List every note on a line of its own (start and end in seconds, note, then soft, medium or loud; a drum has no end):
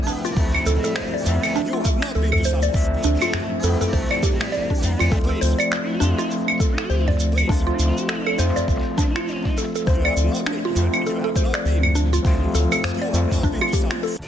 0.00 0.34 F3 medium
0.00 0.36 A3 medium
0.00 0.37 C4 medium
0.00 0.38 E4 medium
0.07 0.17 D4 loud
0.07 shaker medium
0.25 0.65 F4 loud
0.25 shaker soft
0.34 0.59 D2 loud
0.34 1.22 F3 medium
0.34 1.22 A3 medium
0.34 1.23 C4 medium
0.34 1.24 E4 medium
0.34 kick loud
0.34 shaker soft
0.54 claves medium
0.66 0.79 D2 loud
0.66 0.83 A4 medium
0.66 shaker medium
0.84 0.95 A4 medium
0.84 shaker soft
0.96 1.13 C5 medium
0.96 finger snap medium
0.96 shaker soft
1.14 1.54 D5 medium
1.24 1.38 F2 medium
1.24 2.71 F3 medium
1.24 2.71 A3 medium
1.24 2.72 C4 medium
1.24 2.73 E5 medium
1.24 shaker medium
1.43 claves medium
1.43 shaker soft
1.55 1.66 D4 loud
1.55 shaker soft
1.73 2.13 F4 loud
1.85 kick loud
1.85 shaker medium
2.02 finger snap medium
2.02 shaker soft
2.14 2.69 D2 medium
2.14 2.31 A4 medium
2.14 shaker soft
2.32 2.43 A4 medium
2.32 udu medium
2.32 claves medium
2.44 2.62 C5 medium
2.44 shaker medium
2.62 3.03 D5 medium
2.62 shaker soft
2.72 2.97 D2 medium
2.72 3.59 F3 medium
2.72 3.60 A3 medium
2.72 3.61 C4 medium
2.72 3.61 E5 loud
2.72 kick loud
2.72 shaker soft
3.03 3.17 D2 loud
3.03 3.14 D4 loud
3.03 shaker medium
3.21 3.62 F4 medium
3.21 claves medium
3.21 shaker soft
3.33 finger snap medium
3.33 udu medium
3.33 shaker soft
3.62 3.76 F2 medium
3.62 3.79 F3 medium
3.62 3.79 A3 medium
3.62 3.80 C4 medium
3.62 3.80 E4 medium
3.62 3.80 A4 medium
3.62 shaker medium
3.81 3.92 A4 medium
3.81 udu medium
3.81 shaker soft
3.93 4.06 C2 medium
3.93 4.10 C5 medium
3.93 kick medium
3.93 shaker soft
4.11 4.21 D5 medium
4.11 claves medium
4.23 4.39 G4 medium
4.23 kick medium
4.23 shaker medium
4.40 4.52 A3 medium
4.40 finger snap medium
4.40 shaker soft
4.52 4.68 D5 medium
4.52 shaker soft
4.70 4.81 D4 medium
4.70 kick medium
4.82 4.95 F2 medium
4.82 shaker medium
4.99 5.09 F2 loud
4.99 5.10 F4 medium
4.99 claves medium
4.99 shaker soft
5.10 5.34 D2 medium
5.10 5.97 F3 medium
5.10 5.97 A3 medium
5.10 5.98 C4 medium
5.10 5.99 F4 medium
5.10 5.28 A4 medium
5.10 kick loud
5.10 shaker soft
5.29 5.40 A4 medium
5.41 5.54 D2 loud
5.41 5.58 C5 medium
5.41 shaker medium
5.58 5.99 D5 medium
5.58 claves medium
5.58 shaker soft
5.72 finger snap medium
5.72 shaker soft
5.99 6.14 F2 medium
5.99 7.46 F3 medium
5.99 7.46 A3 medium
5.99 7.47 C4 medium
5.99 6.11 D4 loud
5.99 7.48 F4 medium
5.99 shaker medium
6.18 6.59 F4 loud
6.18 shaker soft
6.31 shaker soft
6.48 claves medium
6.60 6.77 A4 medium
6.60 kick medium
6.60 shaker medium
6.78 6.89 A4 medium
6.78 finger snap medium
6.78 shaker soft
6.90 7.44 D2 medium
6.90 7.07 C5 medium
6.90 shaker soft
7.07 7.48 D5 medium
7.07 udu medium
7.20 shaker medium
7.38 claves medium
7.38 shaker soft
7.47 7.72 D2 loud
7.47 8.35 F3 medium
7.47 8.35 A3 medium
7.47 8.36 C4 medium
7.47 7.59 D4 medium
7.47 8.37 F4 loud
7.47 kick loud
7.47 shaker soft
7.67 8.07 F4 loud
7.79 7.92 D2 loud
7.79 shaker medium
7.97 shaker soft
8.09 8.25 A4 medium
8.09 finger snap medium
8.09 shaker soft
8.26 8.37 A4 medium
8.26 claves medium
8.38 8.51 F2 medium
8.38 8.54 F3 medium
8.38 8.55 A3 medium
8.38 8.55 C4 medium
8.38 8.55 F4 medium
8.38 8.55 C5 medium
8.38 shaker medium
8.56 8.97 D5 medium
8.56 udu medium
8.56 shaker soft
8.68 8.81 C2 medium
8.68 kick medium
8.68 shaker soft
8.98 9.08 D4 loud
8.98 kick medium
8.98 shaker medium
9.16 9.56 F4 loud
9.16 finger snap medium
9.16 claves medium
9.16 shaker soft
9.28 shaker soft
9.45 kick medium
9.57 9.74 A4 medium
9.57 shaker medium
9.75 9.86 A4 medium
9.75 shaker soft
9.85 10.10 D2 loud
9.85 10.72 F3 medium
9.85 10.73 A3 medium
9.85 10.74 C4 medium
9.85 10.04 C5 medium
9.85 kick loud
9.85 shaker soft
9.90 10.75 F4 medium
10.05 10.45 D5 medium
10.05 claves medium
10.16 10.29 D2 loud
10.16 shaker medium
10.35 shaker soft
10.46 10.57 D4 loud
10.46 finger snap medium
10.46 shaker soft
10.65 11.05 F4 medium
10.75 10.89 F2 medium
10.75 12.21 F3 medium
10.75 12.22 A3 medium
10.75 12.22 C4 medium
10.75 12.23 F4 medium
10.75 shaker medium
10.94 claves medium
10.94 shaker soft
11.06 11.23 A4 medium
11.06 shaker soft
11.24 11.35 A4 medium
11.36 11.53 C5 medium
11.36 kick medium
11.36 shaker medium
11.54 11.94 D5 medium
11.54 finger snap medium
11.54 shaker soft
11.65 12.19 D2 medium
11.65 shaker soft
11.83 udu medium
11.83 claves medium
11.95 12.05 D4 loud
11.95 shaker medium
12.13 12.53 F4 loud
12.13 shaker soft
12.23 12.48 D2 loud
12.23 13.10 F3 medium
12.23 13.11 A3 medium
12.23 13.11 C4 medium
12.23 13.12 F4 loud
12.23 kick loud
12.23 shaker soft
12.54 12.67 D2 loud
12.54 12.71 A4 medium
12.54 shaker medium
12.72 12.83 A4 medium
12.72 claves medium
12.72 shaker soft
12.84 13.01 C5 medium
12.84 finger snap medium
12.84 udu medium
12.84 shaker soft
13.02 13.42 D5 medium
13.13 13.26 F2 medium
13.13 13.29 F3 medium
13.13 13.30 A3 medium
13.13 13.30 C4 medium
13.13 13.31 F4 medium
13.13 shaker medium
13.31 kick medium
13.31 udu medium
13.31 shaker soft
13.43 13.56 C2 medium
13.43 13.54 D4 loud
13.43 kick medium
13.43 shaker soft
13.61 13.72 F4 loud
13.61 claves medium
13.73 13.90 G4 medium
13.73 kick medium
13.73 shaker medium
13.91 14.02 F4 medium
13.91 finger snap medium
13.91 shaker soft
14.03 14.13 A4 loud
14.03 shaker soft